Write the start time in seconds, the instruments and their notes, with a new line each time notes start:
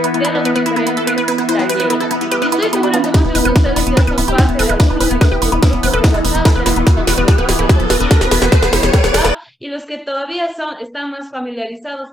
Already playing: synth drone E3 B3, analog synth pad B3 E4 E5 B5
0.04 supersaw synth B3, synth arpeggio sound E4, closed hi-hat
0.14 supersaw synth B3, synth arpeggio sound E4, closed hi-hat
0.25 synth arpeggio sound E4, closed hi-hat
0.35 supersaw synth B3
0.45 supersaw synth B3, synth arpeggio sound B4, closed hi-hat
0.56 supersaw synth B3, synth arpeggio sound B4, closed hi-hat
0.66 synth arpeggio sound E4, supersaw synth E4, closed hi-hat
0.76 supersaw synth B3, synth arpeggio sound E4, closed hi-hat
0.87 supersaw synth B3, synth arpeggio sound E4, closed hi-hat
0.97 supersaw synth A4, closed hi-hat
1.07 supersaw synth B3, synth arpeggio sound B4, closed hi-hat
1.18 supersaw synth B3, synth arpeggio sound B4, closed hi-hat
1.28 wobble bass B3, synth arpeggio sound E4, supersaw synth B4, closed hi-hat
1.38 supersaw synth B3, wobble bass B3, synth arpeggio sound E4, closed hi-hat
1.49 synth arpeggio sound E4, supersaw synth C5, closed hi-hat
1.59 supersaw synth B3
1.69 synth arpeggio sound B4, supersaw synth B4, closed hi-hat
1.80 supersaw synth B3, synth arpeggio sound B4, closed hi-hat
1.90 supersaw synth B3, synth arpeggio sound E4, closed hi-hat
2.00 wobble bass B3, synth arpeggio sound E4, supersaw synth A4, closed hi-hat
2.11 supersaw synth B3, wobble bass B3, synth arpeggio sound E4, closed hi-hat
2.21 wobble bass G3, supersaw synth B3, closed hi-hat
2.31 wobble bass G3, supersaw synth G4, synth arpeggio sound B4, closed hi-hat
2.42 supersaw synth B3, synth arpeggio sound B4, closed hi-hat
2.52 supersaw synth B3, synth arpeggio sound E4, closed hi-hat
2.63 wobble bass E3, supersaw synth F4, synth arpeggio sound E5, closed hi-hat
2.73 supersaw synth B3, synth arpeggio sound E4, closed hi-hat
2.83 supersaw synth D4, synth arpeggio sound E4, closed hi-hat
2.94 supersaw synth B3, synth arpeggio sound D4, closed hi-hat
3.04 supersaw synth B3, synth arpeggio sound D4, closed hi-hat
3.14 synth drone E3 B3, synth arpeggio sound E4, supersaw synth G4, kick, snare, closed hi-hat, riser
3.25 analog synth bass E1, supersaw synth B3
3.35 analog synth bass E1, supersaw synth B3, synth arpeggio sound B4, open hi-hat
3.45 analog synth bass E1, supersaw synth B3, synth arpeggio sound B4, closed hi-hat
3.56 synth arpeggio sound E4, kick, snare, closed hi-hat
3.66 analog synth bass E1, supersaw synth B3, synth arpeggio sound E4
3.76 analog synth bass E1, supersaw synth B3, synth arpeggio sound E4, open hi-hat
3.87 analog synth bass E1, supersaw synth B3, closed hi-hat
3.97 supersaw synth E4, synth arpeggio sound B4, kick, snare, closed hi-hat
4.07 analog synth bass D1, supersaw synth B3, synth arpeggio sound B4, closed hi-hat
4.18 analog synth bass D1, supersaw synth B3, synth arpeggio sound E4, open hi-hat
4.28 analog synth bass D1, synth arpeggio sound E4, supersaw synth G4, closed hi-hat
4.38 supersaw synth B3, synth arpeggio sound E4, kick, snare, closed hi-hat
4.49 analog synth bass E1, supersaw synth B3, closed hi-hat
4.59 analog synth bass E1, supersaw synth A4, synth arpeggio sound B4, open hi-hat
4.69 analog synth bass E1, supersaw synth B3, synth arpeggio sound B4, closed hi-hat
4.80 synth arpeggio sound E4, supersaw synth B4, kick, snare, closed hi-hat
4.90 analog synth bass E1, supersaw synth B3, synth arpeggio sound E4
5.00 analog synth bass E1, synth arpeggio sound E4, supersaw synth B4, open hi-hat
5.11 analog synth bass E1, supersaw synth B3, closed hi-hat
5.21 supersaw synth B3, synth arpeggio sound B4, kick, snare, closed hi-hat
5.31 analog synth bass E1, supersaw synth G4, synth arpeggio sound B4
5.42 analog synth bass F1, supersaw synth B3, synth arpeggio sound E4, open hi-hat
5.52 analog synth bass E1, supersaw synth B3, synth arpeggio sound E4, closed hi-hat
5.62 supersaw synth E4, synth arpeggio sound E4, kick, snare, closed hi-hat
5.73 analog synth bass E1, supersaw synth B3, closed hi-hat
5.83 analog synth bass E1, supersaw synth B3, synth arpeggio sound B4, open hi-hat
5.94 analog synth bass E1, supersaw synth A4, synth arpeggio sound B4, closed hi-hat
6.04 supersaw synth B3, synth arpeggio sound E4, kick, snare, closed hi-hat
6.14 analog synth bass E1, synth arpeggio sound E4, supersaw synth A4, closed hi-hat
6.25 analog synth bass E1, supersaw synth B3, synth arpeggio sound E4, open hi-hat
6.35 analog synth bass E1, supersaw synth B3, closed hi-hat
6.45 supersaw synth A4, synth arpeggio sound B4, kick, snare, closed hi-hat
6.56 analog synth bass E1, supersaw synth B3, synth arpeggio sound B4
6.66 analog synth bass E1, supersaw synth B3, synth arpeggio sound E4, snare, open hi-hat
6.76 analog synth bass E1, supersaw synth B3, synth arpeggio sound E4, closed hi-hat
6.87 synth arpeggio sound E4, kick, snare, closed hi-hat
6.97 analog synth bass E1, supersaw synth B3
7.07 analog synth bass E1, supersaw synth B3, synth arpeggio sound B4, snare, open hi-hat
7.18 analog synth bass E1, supersaw synth B3, synth arpeggio sound B4, closed hi-hat
7.28 supersaw synth A4, synth arpeggio sound B4, kick, snare, closed hi-hat
7.38 analog synth bass D1, supersaw synth B3, synth arpeggio sound B4, closed hi-hat
7.49 analog synth bass D1, supersaw synth B3, synth arpeggio sound E4, snare, open hi-hat
7.59 analog synth bass D1, supersaw synth B3, synth arpeggio sound E4, closed hi-hat
7.69 synth arpeggio sound E4, kick, snare, closed hi-hat
7.80 analog synth bass E1, supersaw synth B3, closed hi-hat
7.90 analog synth bass E1, supersaw synth B3, synth arpeggio sound B4, snare, open hi-hat
8.00 analog synth bass E1, supersaw synth B3, synth arpeggio sound B4, closed hi-hat
8.11 supersaw synth A4, synth arpeggio sound B4, kick, snare, closed hi-hat
8.21 analog synth bass E1, supersaw synth B3, synth arpeggio sound B4, snare
8.31 analog synth bass E1, supersaw synth B3, synth arpeggio sound E4, snare, open hi-hat
8.42 analog synth bass E1, supersaw synth B3, synth arpeggio sound E4, snare, closed hi-hat
8.52 supersaw synth A4, synth arpeggio sound B4, kick, snare, closed hi-hat
8.62 analog synth bass E1, supersaw synth B3, synth arpeggio sound B4, snare
8.73 analog synth bass F1, supersaw synth B3, synth arpeggio sound E4, snare, open hi-hat
8.83 analog synth bass E1, supersaw synth B3, synth arpeggio sound E4, snare, closed hi-hat
8.94 supersaw synth A4, synth arpeggio sound B4, kick, snare, closed hi-hat
9.04 analog synth bass E1, supersaw synth B3, synth arpeggio sound B4, snare, closed hi-hat
9.14 analog synth bass E1, supersaw synth A4, synth arpeggio sound B4, snare, open hi-hat
9.25 analog synth bass E1, supersaw synth B3, synth arpeggio sound B4, snare, closed hi-hat